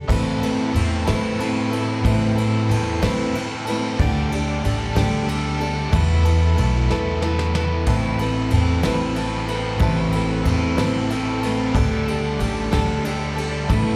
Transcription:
Already playing: steel-string acoustic guitar D4 G4
0.08 upright bass A2, steel-string acoustic guitar A2 E3 A3 C4 E4 B4, tonewheel organ A4 B5, grand piano A4 B4 C5 E5, overdriven electric guitar A4, kick, crash
0.40 overdriven electric guitar A4, steel-string acoustic guitar B4, ride
0.44 steel-string acoustic guitar A3 C4 E4
0.72 upright bass E2, overdriven electric guitar E3 A4, steel-string acoustic guitar A3 C4 E4 B4, ride
1.05 upright bass A2, steel-string acoustic guitar E3 A3 C4 E4 B4, overdriven electric guitar A4, grand piano A4 B4 C5 E5, snare, ride
1.09 steel-string acoustic guitar A2
1.37 overdriven electric guitar E3 A4, steel-string acoustic guitar A3 C4 E4, ride
1.41 steel-string acoustic guitar B4
1.70 steel-string acoustic guitar A3 C4 E4 B4, overdriven electric guitar A4, ride
2.05 steel-string acoustic guitar A2 E3 A3 C4 E4 B4, upright bass A2, grand piano A4 B4 C5 E5, overdriven electric guitar A4, kick, ride
2.36 steel-string acoustic guitar A3 C4 E4 B4, overdriven electric guitar A4, ride
2.69 upright bass E2, overdriven electric guitar E3 A4, steel-string acoustic guitar A3 C4 E4 B4, ride
3.00 upright bass A2, steel-string acoustic guitar A2 E3 A3 C4 E4 B4, overdriven electric guitar A4, grand piano A4 B4 C5 E5, snare, ride
3.33 overdriven electric guitar E3 A4, steel-string acoustic guitar A3 C4, ride
3.38 steel-string acoustic guitar E4 B4
3.65 overdriven electric guitar A4, steel-string acoustic guitar B4, ride
3.69 steel-string acoustic guitar A3 C4 E4
3.99 upright bass D2, steel-string acoustic guitar D3 G3 D4 G4 A4, grand piano G4 A4 D5 G5, tonewheel organ G4 D5 A5, kick, crash
4.32 overdriven electric guitar G3, steel-string acoustic guitar D4 G4 A4, ride
4.62 upright bass A1, overdriven electric guitar D3, steel-string acoustic guitar G3 D4 G4 A4, ride
4.95 upright bass D2, steel-string acoustic guitar D3 G3 D4 G4 A4, grand piano G4 A4 D5 G5, snare, ride
5.26 overdriven electric guitar D3, steel-string acoustic guitar G3 D4 G4 A4, ride
5.60 overdriven electric guitar G3, steel-string acoustic guitar D4 G4 A4, ride
5.91 upright bass E2, steel-string acoustic guitar E3 A3 E4 A4 B4, overdriven electric guitar B3, tonewheel organ A4 E5 B5, grand piano A4 B4 E5 A5, kick, ride
6.24 steel-string acoustic guitar E4 A4 B4, ride
6.28 overdriven electric guitar B3
6.56 upright bass B1, overdriven electric guitar E3 B3, steel-string acoustic guitar A3 E4 A4 B4, ride
6.90 upright bass E2, steel-string acoustic guitar E3 A3 E4 A4 B4, overdriven electric guitar B3, grand piano A4 B4 E5 A5, snare
7.21 overdriven electric guitar E3 B3, steel-string acoustic guitar A3 E4 A4, snare
7.26 steel-string acoustic guitar B4
7.39 snare
7.55 overdriven electric guitar B3, steel-string acoustic guitar E4 A4 B4, snare
7.86 upright bass A1, steel-string acoustic guitar A2 E3 A3 C4, tonewheel organ C4, overdriven electric guitar E4, grand piano B4 C5 E5 A5, kick, crash
7.90 steel-string acoustic guitar A4 B4
8.19 steel-string acoustic guitar A3 C4 A4 B4, overdriven electric guitar E4, ride
8.50 upright bass E2, overdriven electric guitar E3 E4, steel-string acoustic guitar A3 C4, ride
8.55 steel-string acoustic guitar A4 B4
8.83 upright bass A1, steel-string acoustic guitar A2 E3 A3 C4 A4 B4, overdriven electric guitar E4, grand piano B4 C5 E5 A5, snare, ride
9.14 overdriven electric guitar E3 E4, steel-string acoustic guitar A3 C4 A4, ride
9.18 steel-string acoustic guitar B4
9.48 steel-string acoustic guitar A3 C4 A4 B4, overdriven electric guitar E4, ride
9.79 upright bass A1, steel-string acoustic guitar A2 E3 A3 C4 A4, overdriven electric guitar E4, grand piano B4 C5 E5 A5, kick, ride
9.84 steel-string acoustic guitar B4
10.11 overdriven electric guitar E4 A4, ride
10.15 steel-string acoustic guitar A3 C4 A4 B4
10.43 upright bass E2, overdriven electric guitar E3 C4 E4, ride
10.47 steel-string acoustic guitar A3 C4 A4 B4
10.76 upright bass A1, overdriven electric guitar E4, steel-string acoustic guitar A4 B4, grand piano B4 C5 E5 A5, snare, ride
10.81 steel-string acoustic guitar A2 E3 A3 C4
11.08 overdriven electric guitar E3 E4, ride
11.12 steel-string acoustic guitar A3 C4 A4 B4
11.41 overdriven electric guitar E4 A4, steel-string acoustic guitar B4, ride
11.45 steel-string acoustic guitar A3 C4 A4
11.74 upright bass D2, steel-string acoustic guitar D3 G3 D4 G4 A4, tonewheel organ G4 D5 A5, grand piano A4 D5 G5 A5, kick, crash
12.08 overdriven electric guitar G3, steel-string acoustic guitar D4 G4 A4, ride
12.39 upright bass A1, overdriven electric guitar D3, steel-string acoustic guitar G3 D4 G4 A4, ride
12.71 upright bass D2, steel-string acoustic guitar D3 G3 D4 G4 A4, grand piano A4 D5 G5 A5, snare, ride
13.03 overdriven electric guitar D3, steel-string acoustic guitar G3 D4 G4 A4, ride
13.37 steel-string acoustic guitar D4 G4 A4, ride
13.41 overdriven electric guitar G3
13.67 upright bass A1, steel-string acoustic guitar A2 E3 A3 E4 A4, tonewheel organ A4 E5 B5, grand piano A4 B4 E5 A5, kick, ride
13.71 overdriven electric guitar B3, steel-string acoustic guitar B4

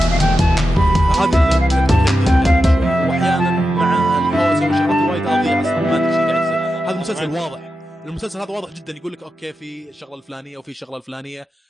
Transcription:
Already playing: 808-style bass E1, grand piano E2, downlifter
0.01 grand piano B2, closed hi-hat
0.11 flute F5
0.20 grand piano E2, flute G5, closed hi-hat
0.39 808-style bass E1, grand piano E3, flute A5, kick, closed hi-hat
0.58 grand piano E2, clap, closed hi-hat
0.76 808-style bass E1, grand piano G3, flute B5, kick
0.95 808-style bass E1, grand piano E2, kick, closed hi-hat
1.14 grand piano B3, closed hi-hat
1.32 808-style bass C2, grand piano C3, flute E5, kick, closed hi-hat
1.51 grand piano E3, closed hi-hat
1.61 flute F5
1.70 grand piano C3, flute G5, closed hi-hat
1.89 808-style bass G2, grand piano G3, flute A5, kick, closed hi-hat
2.08 grand piano C3, clap, closed hi-hat
2.26 808-style bass C2, grand piano C4, flute G5, kick, closed hi-hat
2.45 808-style bass C2, grand piano C3, flute F5, kick, closed hi-hat
2.64 808-style bass C2, grand piano C5, flute E5, kick, closed hi-hat
2.82 grand piano F2, flute E5
3.01 grand piano C3
3.11 flute F5
3.20 grand piano F2, flute G5
3.39 grand piano F3, flute A5
3.57 grand piano F2
3.76 grand piano A3, flute B5
3.95 grand piano F2
4.14 grand piano C4
4.32 grand piano G2, flute E5
4.52 grand piano D3
4.61 flute F5
4.70 grand piano G2, flute G5
4.89 grand piano G3, flute A5
5.08 grand piano G2
5.26 grand piano B3, flute G5
5.45 grand piano G2, flute F5
5.64 grand piano D4, flute E5
5.77 grand piano E3 G3
5.83 grand piano B3, flute E5
5.89 grand piano E4

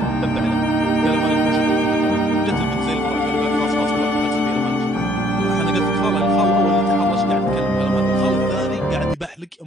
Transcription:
0.00 grand piano C2, cello A#3, viola D#4, violin G5
0.23 grand piano G2
0.42 grand piano A#3
0.62 grand piano D#4
0.83 grand piano G4
1.03 grand piano A#4
1.23 grand piano D#5
1.45 grand piano A#4
1.67 grand piano G4
1.88 grand piano D#4
2.09 grand piano G2
2.31 grand piano A#3
2.50 grand piano C2, cello A3, viola D4, violin F#5
2.74 grand piano C3
2.95 grand piano A3
3.15 grand piano D4
3.34 grand piano A4
3.54 grand piano D4
3.73 grand piano D5
3.95 grand piano A4
4.15 grand piano D4
4.35 grand piano A3
4.55 grand piano C3
4.75 grand piano A3
4.95 grand piano A#1, cello G3, viola D4, violin G5
5.17 grand piano A#2
5.38 grand piano G3
5.59 grand piano D4
5.80 grand piano A#4
6.00 grand piano G4
6.20 grand piano D5, violin F5
6.43 grand piano G4
6.64 grand piano A#4
6.85 grand piano D4
7.06 grand piano A#2
7.26 grand piano G3
7.46 grand piano C2, cello G3, viola C4, violin D#5
7.69 grand piano G2
7.89 grand piano G3
8.13 grand piano C4
8.34 grand piano A#4
8.57 grand piano G4
8.80 grand piano D2, cello F#3, viola C4, violin D5
9.04 grand piano A2

